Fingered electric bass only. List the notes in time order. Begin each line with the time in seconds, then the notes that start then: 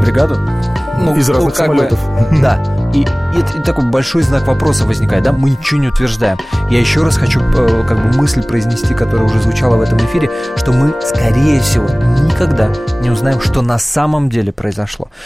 Already playing: G1
0.47 A#1
1.91 G1
2.78 A#1
3.06 F1
3.35 G1
4.22 G1
5.09 A#1
6.53 G1
7.39 A#1
7.68 F1
7.97 G1
8.84 G1
9.70 A#1
11.14 G1
12.01 A#1
12.30 F1
12.59 G1
13.45 G1